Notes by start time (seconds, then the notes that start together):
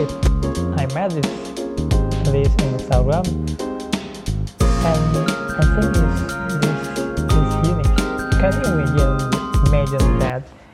Already playing: A#3 C#4 F4 G#4 C#5
0.09 muted fingered electric bass stroke, closed hi-hat
0.23 C#2, kick, closed hi-hat
0.42 A#3 C#4 F4 G#4 C#5, closed hi-hat
0.55 F2, closed hi-hat
0.78 closed hi-hat
0.90 closed hi-hat
1.10 closed hi-hat
1.23 A#3 C#4 F4 G#4 C#5, snare, closed hi-hat
1.45 closed hi-hat
1.57 A#3 C#4 F4 G#4 C#5, closed hi-hat
1.78 D#2, closed hi-hat
1.91 G#1 G#3 C4 D#4 G4 C5, kick, closed hi-hat
2.11 snare, closed hi-hat
2.25 closed hi-hat
2.44 kick, closed hi-hat
2.59 G#3 C4 D#4 G4 C5, snare, closed hi-hat
2.79 muted fingered electric bass stroke, closed hi-hat
2.92 G#1, kick, closed hi-hat
3.12 closed hi-hat
3.24 D#2, closed hi-hat
3.48 closed hi-hat
3.59 G#3 C4 D#4 G4 C5, closed hi-hat
3.80 closed hi-hat
3.93 snare, closed hi-hat
4.14 closed hi-hat
4.26 G#1, closed hi-hat
4.47 closed hi-hat
4.60 A#1 C#3 G#3 A#3 C#4 F4 G#4 C#5 D#6, kick, closed hi-hat, crash, shaker
4.81 snare, closed hi-hat, shaker
4.94 closed hi-hat
5.14 A#3 C#4 F4 G#4 C#5, closed hi-hat, shaker
5.26 C#4 F4 A#4 F6, snare, closed hi-hat, shaker
5.49 G6, muted fingered electric bass stroke, shaker
5.62 C#2 C#4 F4 G#4 G6, kick, closed hi-hat
5.82 A#3 C#4 F4 G#4 C#5, closed hi-hat, shaker
5.94 F2 C#4 F4 A#4, kick, closed hi-hat, shaker
6.16 closed hi-hat, shaker
6.29 C#4 F4 A#4 F6, closed hi-hat, shaker
6.50 closed hi-hat, shaker
6.62 A#3 C#4 F4 G#4 C#5, snare, closed hi-hat, shaker
6.84 closed hi-hat, shaker
6.96 A#3 C#4 F4 G#4 C#5, closed hi-hat, shaker
7.17 D#2, closed hi-hat, shaker
7.29 G#1 D#3 G#3 C4 D#4 G4 C5 G5 D#6, kick, closed hi-hat, shaker
7.51 closed hi-hat, shaker
7.64 closed hi-hat
7.84 C4 D#4 G#4, kick, closed hi-hat, shaker
7.96 G#3 C4 D#4 G4 A#4 C5 F6, snare, closed hi-hat, shaker
8.18 G6, muted fingered electric bass stroke, shaker
8.30 G#1 C4 D#4 G#4 G6, kick, closed hi-hat
8.52 closed hi-hat, shaker
8.64 D#2 F6, closed hi-hat, shaker
8.86 closed hi-hat, shaker
8.97 G#3 C4 D#4 G4 C5 D#6, kick, closed hi-hat, shaker
9.19 closed hi-hat, shaker
9.32 C6, snare, closed hi-hat, shaker
9.54 kick, closed hi-hat, shaker
9.66 G#1, kick, closed hi-hat, shaker
9.87 closed hi-hat, shaker
9.99 A#1 C#3 A#3 C#4 F4 G#4 C#5, kick, closed hi-hat, shaker
10.20 snare, closed hi-hat, shaker